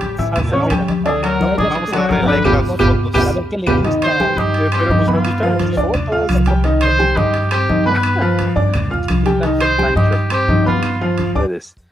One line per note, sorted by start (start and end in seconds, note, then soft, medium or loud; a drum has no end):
0.00 0.13 A1 medium
0.00 0.12 G3 medium
0.00 0.12 G4 medium
0.00 0.19 G4 medium
0.00 0.12 G5 medium
0.00 high conga medium
0.00 high timbale medium
0.18 0.67 A2 loud
0.18 0.47 E3 medium
0.18 0.47 E4 medium
0.18 0.47 E5 medium
0.18 high conga soft
0.36 high conga soft
0.36 low conga medium
0.36 high timbale medium
0.36 claves medium
0.53 0.67 C#4 medium
0.53 0.68 C#5 medium
0.53 0.68 C#6 medium
0.53 high conga soft
0.70 1.52 D2 medium
0.70 0.99 G3 medium
0.70 0.99 G4 medium
0.70 1.00 G5 medium
0.70 high conga medium
0.70 high timbale loud
0.70 claves medium
0.88 high conga medium
0.88 high timbale medium
1.05 1.20 D3 medium
1.05 1.20 D4 medium
1.05 1.22 G#4 medium
1.05 1.20 D5 medium
1.05 high timbale medium
1.22 1.51 F#3 medium
1.22 1.51 F#4 medium
1.22 1.56 A#4 medium
1.22 1.52 F#5 medium
1.22 high conga soft
1.22 high timbale medium
1.22 claves medium
1.41 high conga loud
1.57 2.07 A#1 loud
1.57 1.86 D4 medium
1.57 1.91 G#4 loud
1.57 1.87 D5 medium
1.57 1.87 D6 medium
1.57 high conga medium
1.75 high conga soft
1.75 high timbale medium
1.92 2.21 F#3 medium
1.92 2.21 F#4 medium
1.92 2.11 F#4 medium
1.92 2.21 F#5 medium
1.92 high conga soft
1.92 high timbale loud
1.92 claves medium
2.10 2.43 G1 medium
2.10 2.27 A#4 loud
2.10 high conga medium
2.27 2.42 D3 medium
2.27 2.42 D4 medium
2.27 2.44 B4 medium
2.27 2.42 D5 medium
2.27 high conga medium
2.44 2.58 G1 loud
2.44 2.56 F4 loud
2.44 2.56 G4 loud
2.44 2.53 G4 loud
2.44 2.56 B4 loud
2.44 low conga medium
2.44 high timbale medium
2.44 claves medium
2.79 2.93 G1 loud
2.79 2.91 F4 medium
2.79 2.88 G4 loud
2.79 2.91 G4 loud
2.79 2.91 B4 loud
2.79 low conga loud
2.79 high timbale loud
2.79 claves loud
3.13 3.28 G1 loud
3.13 3.26 F4 medium
3.13 3.22 G4 loud
3.13 3.26 G4 loud
3.13 3.26 B4 loud
3.13 low conga medium
3.13 high timbale medium
3.13 claves loud
3.67 3.80 G1 loud
3.67 3.78 F4 medium
3.67 3.75 G4 medium
3.67 3.78 G4 loud
3.67 3.78 B4 loud
3.67 low conga loud
3.67 high timbale loud
3.67 claves loud
3.85 4.13 D#3 medium
3.85 4.13 D#4 medium
3.85 4.13 D#5 medium
3.85 high timbale medium
4.02 4.40 C5 loud
4.02 high conga soft
4.02 high timbale medium
4.02 claves medium
4.20 4.34 G3 medium
4.20 4.34 G4 medium
4.20 4.35 G5 medium
4.20 high conga loud
4.37 4.85 G2 loud
4.37 4.66 D#4 medium
4.37 4.72 G4 loud
4.37 4.66 D#5 medium
4.37 4.66 D#6 medium
4.37 high conga medium
4.54 high conga soft
4.54 high timbale medium
4.72 4.87 C4 medium
4.72 5.05 G4 loud
4.72 4.87 C5 medium
4.72 4.87 C6 medium
4.72 high conga soft
4.72 high timbale medium
4.72 claves medium
4.89 5.71 G2 medium
4.89 5.04 D#3 medium
4.89 5.04 D#4 medium
4.89 5.04 D#5 medium
4.89 high conga medium
5.07 5.36 B3 medium
5.07 5.73 F4 medium
5.07 5.36 B4 medium
5.07 5.36 B5 medium
5.07 high conga medium
5.24 high conga soft
5.24 high timbale medium
5.24 claves medium
5.42 5.71 F3 medium
5.42 5.71 F4 medium
5.42 5.71 F5 medium
5.42 high conga soft
5.59 high conga medium
5.59 high timbale medium
5.77 6.25 D2 loud
5.77 6.06 D4 medium
5.77 6.06 D5 medium
5.77 6.06 D6 medium
5.77 high conga soft
5.94 high conga soft
5.94 low conga medium
5.94 high timbale medium
5.94 claves medium
6.12 6.40 F4 medium
6.12 6.41 F5 medium
6.12 6.41 F6 medium
6.12 high conga soft
6.29 7.11 C2 medium
6.29 high conga loud
6.29 high timbale medium
6.29 claves medium
6.46 6.61 G3 medium
6.46 6.61 G4 medium
6.46 6.61 G5 medium
6.46 high conga medium
6.46 high timbale medium
6.64 6.93 D#3 medium
6.64 6.93 D#4 medium
6.64 6.93 D#5 medium
6.64 high conga soft
6.64 high timbale medium
6.81 7.18 C5 loud
6.81 high conga soft
6.81 high timbale medium
6.81 claves medium
6.99 7.13 G3 medium
6.99 7.13 G4 medium
6.99 7.13 G5 medium
6.99 high conga medium
7.16 7.65 G2 loud
7.16 7.45 D#4 medium
7.16 7.51 G4 loud
7.16 7.45 D#5 medium
7.16 7.45 D#6 medium
7.16 high conga medium
7.34 high conga soft
7.34 high timbale medium
7.51 7.66 C4 medium
7.51 7.84 G4 loud
7.51 7.66 C5 medium
7.51 7.66 C6 medium
7.51 high conga soft
7.51 high timbale loud
7.51 claves medium
7.69 8.50 G2 medium
7.69 7.83 D#3 medium
7.69 7.83 D#4 medium
7.69 7.84 D#5 medium
7.69 high conga medium
7.85 8.14 B3 medium
7.85 8.14 B4 medium
7.85 8.52 B4 medium
7.85 8.15 B5 medium
8.03 high conga soft
8.03 high timbale medium
8.03 claves medium
8.21 8.50 F3 medium
8.21 8.50 F4 medium
8.21 8.50 F5 medium
8.21 high conga soft
8.39 high conga medium
8.39 high timbale medium
8.56 9.05 G2 medium
8.56 8.84 D4 medium
8.56 8.85 D5 medium
8.56 8.85 D6 medium
8.56 high conga soft
8.74 high conga soft
8.74 low conga medium
8.74 high timbale medium
8.74 claves medium
8.90 9.19 F4 medium
8.90 9.19 F5 medium
8.90 9.20 F6 medium
8.90 high conga soft
8.90 low conga medium
9.08 9.90 C2 medium
9.08 high conga medium
9.08 high timbale medium
9.08 claves medium
9.26 9.40 G3 medium
9.26 9.40 G4 medium
9.26 9.40 G5 medium
9.26 high conga medium
9.26 high timbale medium
9.43 9.72 D#3 medium
9.43 9.72 D#4 medium
9.43 9.72 D#5 medium
9.43 high conga soft
9.43 high timbale medium
9.60 9.93 C5 loud
9.60 high conga soft
9.60 high timbale medium
9.60 claves medium
9.78 9.92 G3 medium
9.78 9.92 G4 medium
9.78 9.93 G5 medium
9.78 high conga loud
9.95 10.44 G2 medium
9.95 10.24 D#4 medium
9.95 10.29 G4 medium
9.95 10.24 D#5 medium
9.95 10.25 D#6 medium
9.95 high conga medium
10.12 high conga soft
10.12 high timbale medium
10.30 10.45 C4 medium
10.30 10.64 G4 loud
10.30 10.45 C5 medium
10.30 10.45 C6 medium
10.30 high conga soft
10.30 high timbale loud
10.30 claves medium
10.48 11.29 G2 medium
10.48 10.62 D#3 medium
10.48 10.63 D#4 medium
10.48 10.63 D#5 medium
10.48 high conga medium
10.66 10.94 B3 medium
10.66 11.32 F4 medium
10.66 10.94 B4 medium
10.66 10.94 B5 medium
10.66 high conga medium
10.83 high conga soft
10.83 high timbale medium
10.83 claves medium
11.01 11.29 F3 medium
11.01 11.29 F4 medium
11.01 11.29 F5 medium
11.01 high conga soft
11.18 high conga medium
11.18 high timbale medium
11.35 11.49 D2 medium
11.35 11.49 D4 medium
11.35 11.49 D5 medium
11.35 11.49 D6 medium
11.35 high conga soft